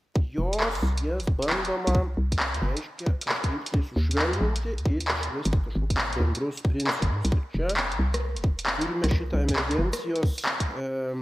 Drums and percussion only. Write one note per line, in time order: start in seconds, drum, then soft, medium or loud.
0.15 kick loud
0.53 closed hi-hat medium
0.60 clap loud
0.75 closed hi-hat soft
0.98 closed hi-hat medium
1.20 closed hi-hat soft
1.27 kick loud
1.42 closed hi-hat medium
1.50 clap loud
1.65 closed hi-hat soft
1.87 closed hi-hat medium
1.95 kick loud
2.32 kick medium
2.32 closed hi-hat medium
2.39 clap loud
2.54 closed hi-hat soft
2.77 closed hi-hat medium
2.99 closed hi-hat soft
3.06 kick loud
3.21 closed hi-hat medium
3.29 clap loud
3.44 kick medium
3.44 closed hi-hat soft
3.66 closed hi-hat medium
3.74 kick loud
4.11 closed hi-hat medium
4.18 clap loud
4.33 closed hi-hat soft
4.56 closed hi-hat medium
4.78 closed hi-hat soft
4.86 kick loud
5.01 closed hi-hat medium
5.08 clap loud
5.23 closed hi-hat soft
5.45 closed hi-hat medium
5.53 kick loud
5.90 kick medium
5.90 closed hi-hat medium
5.98 clap loud
6.13 closed hi-hat soft
6.35 closed hi-hat medium
6.57 closed hi-hat soft
6.65 kick loud
6.80 closed hi-hat medium
6.87 clap loud
7.02 kick medium
7.02 closed hi-hat soft
7.25 closed hi-hat medium
7.32 kick loud
7.69 closed hi-hat medium
7.77 clap loud
7.92 closed hi-hat soft
8.14 cross-stick medium
8.14 closed hi-hat medium
8.37 closed hi-hat soft
8.44 kick loud
8.59 closed hi-hat medium
8.66 clap loud
8.81 closed hi-hat soft
9.04 cross-stick medium
9.04 closed hi-hat medium
9.11 kick loud
9.48 kick medium
9.48 closed hi-hat medium
9.56 clap loud
9.71 closed hi-hat soft
9.93 cross-stick medium
9.93 closed hi-hat medium
10.16 closed hi-hat soft
10.23 kick loud
10.38 closed hi-hat medium
10.45 clap loud
10.60 kick medium
10.60 closed hi-hat medium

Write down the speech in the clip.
jos, jas bandoma, reiškia, kažkaip tai sušvelninti ir išvesti kažkokius bendrus principus. Ir čia turime šitą emergencijos e,